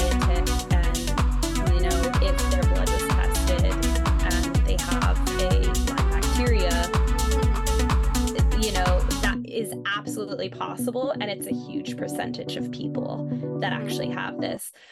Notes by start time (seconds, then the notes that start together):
Already playing: F#4
0.00 B1
0.11 B3, cross-stick, closed hi-hat, cabasa
0.22 B1, kick, clap, closed hi-hat, cabasa
0.35 D4, cabasa
0.47 B1 B3, open hi-hat, cabasa
0.59 closed hi-hat, cabasa
0.71 B1 D4, kick, closed hi-hat, cabasa
0.83 B3, cabasa
0.95 F#1, open hi-hat, cabasa
1.07 D4, closed hi-hat, cabasa
1.18 B1 B3, kick, clap, closed hi-hat, cabasa
1.32 cabasa
1.43 F#1 D4 E4, open hi-hat, cabasa
1.55 B3, closed hi-hat, cabasa
1.67 B1 B3 F#4, kick, closed hi-hat, cabasa
1.80 cabasa
1.91 B1 C#4, open hi-hat, cabasa
2.03 B3, cross-stick, closed hi-hat, cabasa
2.14 B1 C#5, kick, clap, closed hi-hat, cabasa
2.27 C#4, cabasa
2.38 B1 B3, clap, open hi-hat, cabasa
2.51 closed hi-hat, cabasa
2.63 B1 C#4 A4, kick, closed hi-hat, cabasa
2.75 B3, cabasa
2.87 B1 A4, open hi-hat, cabasa
2.99 C#4, closed hi-hat, cabasa
3.10 B1 B3, kick, clap, closed hi-hat, cabasa
3.24 cabasa
3.35 B1 C#4 E4, open hi-hat, cabasa
3.47 B3, closed hi-hat, cabasa
3.59 F#1 E4, kick, closed hi-hat, cabasa
3.71 C#4, clap, cabasa
3.83 B1 B3, open hi-hat, cabasa
3.95 cross-stick, closed hi-hat, cabasa
4.06 B1 C#4, kick, clap, closed hi-hat, cabasa
4.19 B3, cabasa
4.31 B1, open hi-hat, cabasa
4.43 C#4, closed hi-hat, cabasa
4.55 B1 B3, kick, closed hi-hat, cabasa
4.68 cabasa
4.79 F#1 C#4, open hi-hat, cabasa
4.91 B3, closed hi-hat, cabasa
5.02 B1, kick, clap, closed hi-hat, cabasa
5.15 C#4, cabasa
5.27 F#1 B3 F#4, open hi-hat, cabasa
5.39 closed hi-hat, cabasa
5.51 B1 C#4, kick, closed hi-hat, cabasa
5.63 B3, cabasa
5.75 B1, open hi-hat, cabasa
5.87 C#4, cross-stick, closed hi-hat, cabasa
5.98 B1 B3 G4, kick, clap, closed hi-hat, cabasa
6.12 cabasa
6.22 B1 C#4 A4, clap, open hi-hat, cabasa
6.35 B3, closed hi-hat, cabasa
6.47 B1, kick, closed hi-hat, cabasa
6.59 C#4, cabasa
6.71 B1 B3, open hi-hat, cabasa
6.83 closed hi-hat, cabasa
6.94 B1 C#4, kick, clap, closed hi-hat, cabasa
7.07 B3, cabasa
7.19 B1, open hi-hat, cabasa
7.31 C#4, closed hi-hat, cabasa
7.43 F#1 B3, kick, closed hi-hat, cabasa
7.55 clap, cabasa
7.67 B1 C#4, open hi-hat, cabasa
7.79 B3, cross-stick, closed hi-hat, cabasa
7.90 B1, kick, clap, closed hi-hat, cabasa
8.03 C#4, cabasa
8.15 B1 B3, open hi-hat, cabasa
8.27 closed hi-hat, cabasa
8.39 B1 C#4, kick, cross-stick, closed hi-hat, cabasa
8.51 B3, cabasa
8.63 F#1, open hi-hat, cabasa
8.75 C#4, closed hi-hat, cabasa
8.86 B1 B3, kick, clap, closed hi-hat, cabasa
9.00 cabasa
9.11 F#1 C#4, open hi-hat, cabasa
9.23 B3, closed hi-hat, cabasa
9.35 D3 B3 F#4 D5
9.48 cabasa
9.59 D4 F#4 B4 D5
9.71 B3
9.95 D4
10.07 B3 D4 F#4 B4 F#5
10.31 D4, cabasa
10.43 B3
10.55 D4 F#4 B4 E5, cabasa
10.67 D4
10.79 B3, cabasa
10.92 cabasa
11.03 D4 F#4 B4 D5, cabasa
11.15 B3, cabasa
11.39 D4, cabasa
11.51 B3 D4 F#4 B4 D5, cabasa
11.64 cabasa
11.75 D4, cabasa
11.87 B3, cabasa
11.99 D4 F#4 B4 F#5, cabasa
12.11 D4, cabasa
12.23 B3, cabasa
12.36 cabasa
12.47 D4 F#4 B4 E5, cabasa
12.59 B3, cabasa
12.71 cabasa
12.83 D4, cabasa
12.95 B3 D4 F#4 B4 D5, cabasa
13.08 cabasa
13.19 D4 E4, cabasa
13.31 B3, cabasa
13.43 D4 F#4 B4 D5, cabasa
13.55 D4, cabasa
13.67 B3, cabasa
13.80 cabasa
13.91 D4 F#4 B4 F#5, cabasa
14.03 B3, cabasa
14.15 cabasa
14.27 D4, cabasa
14.39 B3 D4 F#4 B4 E5, cabasa
14.52 cabasa